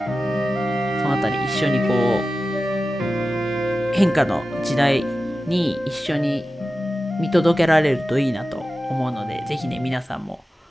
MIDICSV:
0, 0, Header, 1, 5, 480
1, 0, Start_track
1, 0, Key_signature, -3, "minor"
1, 0, Tempo, 978793
1, 33, Time_signature, 6, 3, 24, 8
1, 1954, Tempo, 1039861
1, 3394, Tempo, 995025
1, 4757, End_track
2, 0, Start_track
2, 0, Title_t, "Flute"
2, 0, Program_c, 0, 73
2, 2, Note_on_c, 0, 77, 80
2, 40, Note_on_c, 0, 75, 97
2, 48, Note_off_c, 0, 77, 0
2, 273, Note_on_c, 0, 77, 97
2, 280, Note_off_c, 0, 75, 0
2, 525, Note_on_c, 0, 79, 96
2, 532, Note_off_c, 0, 77, 0
2, 721, Note_on_c, 0, 77, 71
2, 728, Note_off_c, 0, 79, 0
2, 761, Note_on_c, 0, 75, 103
2, 768, Note_off_c, 0, 77, 0
2, 1114, Note_off_c, 0, 75, 0
2, 1240, Note_on_c, 0, 74, 92
2, 1436, Note_off_c, 0, 74, 0
2, 1436, Note_on_c, 0, 74, 60
2, 1469, Note_on_c, 0, 72, 89
2, 1477, Note_off_c, 0, 74, 0
2, 2191, Note_off_c, 0, 72, 0
2, 2196, Note_on_c, 0, 74, 86
2, 2429, Note_on_c, 0, 72, 66
2, 2436, Note_off_c, 0, 74, 0
2, 2631, Note_off_c, 0, 72, 0
2, 2634, Note_on_c, 0, 74, 47
2, 2673, Note_on_c, 0, 72, 78
2, 2679, Note_off_c, 0, 74, 0
2, 2912, Note_on_c, 0, 75, 74
2, 2919, Note_off_c, 0, 72, 0
2, 3040, Note_off_c, 0, 75, 0
2, 3146, Note_on_c, 0, 75, 70
2, 3394, Note_on_c, 0, 77, 71
2, 3401, Note_off_c, 0, 75, 0
2, 3643, Note_on_c, 0, 75, 73
2, 3650, Note_off_c, 0, 77, 0
2, 4118, Note_on_c, 0, 79, 76
2, 4125, Note_off_c, 0, 75, 0
2, 4160, Note_on_c, 0, 77, 63
2, 4168, Note_off_c, 0, 79, 0
2, 4195, Note_on_c, 0, 79, 83
2, 4203, Note_off_c, 0, 77, 0
2, 4361, Note_off_c, 0, 79, 0
2, 4364, Note_on_c, 0, 79, 78
2, 4564, Note_off_c, 0, 79, 0
2, 4564, Note_on_c, 0, 79, 53
2, 4599, Note_on_c, 0, 77, 76
2, 4606, Note_off_c, 0, 79, 0
2, 4757, Note_off_c, 0, 77, 0
2, 4757, End_track
3, 0, Start_track
3, 0, Title_t, "Cello"
3, 0, Program_c, 1, 42
3, 31, Note_on_c, 1, 67, 126
3, 1468, Note_on_c, 1, 65, 102
3, 1475, Note_off_c, 1, 67, 0
3, 1950, Note_off_c, 1, 65, 0
3, 1953, Note_on_c, 1, 65, 79
3, 2657, Note_off_c, 1, 65, 0
3, 4757, End_track
4, 0, Start_track
4, 0, Title_t, "Ambient pad"
4, 0, Program_c, 2, 92
4, 0, Note_on_c, 2, 63, 69
4, 0, Note_on_c, 2, 72, 86
4, 29, Note_on_c, 2, 55, 73
4, 1454, Note_off_c, 2, 63, 0
4, 1456, Note_off_c, 2, 55, 0
4, 1470, Note_on_c, 2, 58, 73
4, 1473, Note_on_c, 2, 62, 76
4, 2899, Note_off_c, 2, 72, 0
4, 2902, Note_off_c, 2, 58, 0
4, 2904, Note_off_c, 2, 62, 0
4, 4757, End_track
5, 0, Start_track
5, 0, Title_t, "Harp"
5, 0, Program_c, 3, 46
5, 0, Note_on_c, 3, 32, 52
5, 0, Note_on_c, 3, 44, 66
5, 0, Note_on_c, 3, 56, 50
5, 0, Note_on_c, 3, 60, 39
5, 0, Note_on_c, 3, 63, 54
5, 29, Note_on_c, 3, 36, 64
5, 34, Note_on_c, 3, 48, 69
5, 58, Note_off_c, 3, 32, 0
5, 58, Note_off_c, 3, 44, 0
5, 58, Note_off_c, 3, 56, 0
5, 655, Note_off_c, 3, 63, 0
5, 750, Note_off_c, 3, 60, 0
5, 751, Note_on_c, 3, 55, 47
5, 752, Note_on_c, 3, 60, 42
5, 756, Note_on_c, 3, 63, 55
5, 1469, Note_on_c, 3, 34, 64
5, 1472, Note_on_c, 3, 46, 65
5, 1497, Note_off_c, 3, 36, 0
5, 1497, Note_off_c, 3, 48, 0
5, 1497, Note_off_c, 3, 55, 0
5, 2074, Note_off_c, 3, 63, 0
5, 2190, Note_on_c, 3, 58, 39
5, 2192, Note_off_c, 3, 60, 0
5, 2194, Note_on_c, 3, 60, 35
5, 2196, Note_on_c, 3, 62, 44
5, 2919, Note_on_c, 3, 48, 44
5, 2941, Note_off_c, 3, 34, 0
5, 2941, Note_off_c, 3, 46, 0
5, 3159, Note_on_c, 3, 55, 42
5, 3492, Note_off_c, 3, 62, 0
5, 3587, Note_off_c, 3, 60, 0
5, 3645, Note_on_c, 3, 67, 36
5, 3687, Note_off_c, 3, 58, 0
5, 3889, Note_on_c, 3, 63, 39
5, 4130, Note_on_c, 3, 72, 47
5, 4370, Note_on_c, 3, 46, 46
5, 4388, Note_off_c, 3, 48, 0
5, 4388, Note_off_c, 3, 55, 0
5, 4602, Note_on_c, 3, 53, 40
5, 4757, Note_off_c, 3, 46, 0
5, 4757, Note_off_c, 3, 53, 0
5, 4757, Note_off_c, 3, 63, 0
5, 4757, Note_off_c, 3, 67, 0
5, 4757, Note_off_c, 3, 72, 0
5, 4757, End_track
0, 0, End_of_file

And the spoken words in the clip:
そのあたり一緒にこう、変化の時代に一緒に見届けられるといいなと思うので、ぜひね、皆さんも